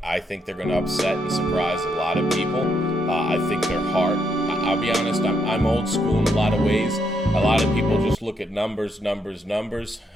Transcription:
0.32 A4 F#5 D6
0.63 D3 F#3 A3 C#4 F#4
0.99 snare
1.30 D3 F#3 A3 C#4 F#4
2.14 D3 F#3 A3 C#4 F#4
2.31 snare
2.62 E3 G3 B3 D4 F#4
2.96 G3 D4 D6
3.28 E3 G3 B3 D4 F#4
3.63 snare
3.93 E3 G3 B3 D4 F#4
4.95 snare
5.11 E3 G3 B3 D4 F#4
5.60 D2 C#5 B5
5.92 E3 A3 B3 C#4 G4
6.11 A1
6.26 snare
6.58 D2 E3 A3 B3 C#4 G4
7.25 A1
7.42 D2 E3 A3 B3 C#4 G4
7.58 snare
7.76 A1
7.89 A#3 D4 G4
8.10 D2

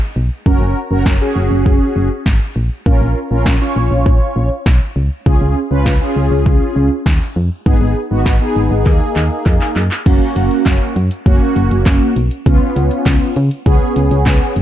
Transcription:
0.16 B1
0.46 F#1 C#4 F#4 A#4, kick
0.61 F#1
0.91 F#1 C#4 F#4 A#4
1.06 F#1, kick, snare
1.21 C#4 F#4 G#4
1.36 F#1
1.51 F#1
1.66 F#1, kick
1.96 F#1
2.26 G#1, kick, snare
2.56 A#1
2.86 A#1 C#4 F4 A#4, kick
3.01 A#1
3.31 A#1 C#4 F4 A#4
3.46 A#1, kick, snare
3.61 C#4 F4 C#5
3.76 A#1
3.91 A#1
4.06 A#1, kick
4.36 A#1
4.66 B1, kick, snare
4.96 C#2
5.26 C#2 C#4 F4 G#4, kick
5.41 C#2
5.71 C#2 C#4 F4 B4
5.86 C#2, kick, snare
6.01 C#4 F4 G#4
6.16 C#2
6.31 C#2
6.46 C#2, kick
6.76 C#2
7.06 D#2, kick, snare
7.36 F2
7.66 G#1 B3 D#4 G#4, kick
7.81 G#1
8.11 G#1 B3 D#4 F#4
8.26 G#1, kick, snare
8.41 B3 D#4 G#4
8.56 G#1
8.71 G#1
8.86 D#2 A#3 D#4 G#4, kick, clap
9.16 D#2, clap
9.46 F2, kick, clap
9.61 clap
9.76 F#2, clap
9.91 clap
10.06 F#1 A#3 C#4 F#4, kick, closed hi-hat, crash
10.36 F#1, closed hi-hat
10.51 closed hi-hat
10.66 F#1, kick, snare, clap, closed hi-hat
10.96 F#2, closed hi-hat
11.11 closed hi-hat
11.26 F#1 A#3 C#4 F#4, kick, closed hi-hat
11.56 F#1, closed hi-hat
11.71 F#1, closed hi-hat
11.86 F#1, kick, snare, clap, closed hi-hat
12.16 B1, closed hi-hat
12.31 closed hi-hat
12.46 C#2 B3 C#4 F4, kick, closed hi-hat
12.76 C#2, closed hi-hat
12.91 closed hi-hat
13.06 C#2, kick, snare, clap, closed hi-hat
13.36 C#3, closed hi-hat
13.51 closed hi-hat
13.66 C#2 B3 C#4 G#4, kick, closed hi-hat
13.96 C#2, closed hi-hat
14.11 C#2, closed hi-hat
14.26 C#2, kick, snare, clap, closed hi-hat
14.56 F#1, closed hi-hat

